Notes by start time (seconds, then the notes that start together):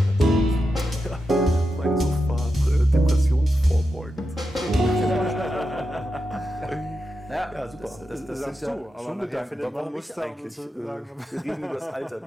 Already playing: G2
0.20 C#3 G#3 A#3 E4, kick, crash
0.38 A#1
0.75 snare
0.92 closed hi-hat
1.29 F#3 C#4 D4 G#4, open hi-hat
1.46 E2, open hi-hat
1.84 F#3 C#4 D4 G#4
2.00 D2, closed hi-hat
2.38 open hi-hat
2.54 C#2, open hi-hat
2.93 E3 C#4 D#4 B4
3.08 closed hi-hat
3.46 open hi-hat
3.63 D#2, open hi-hat
4.18 mid tom
4.37 snare
4.55 muted upright bass stroke, snare
4.68 G#2 G#3
4.73 G#1 B3, kick, crash
4.79 F#4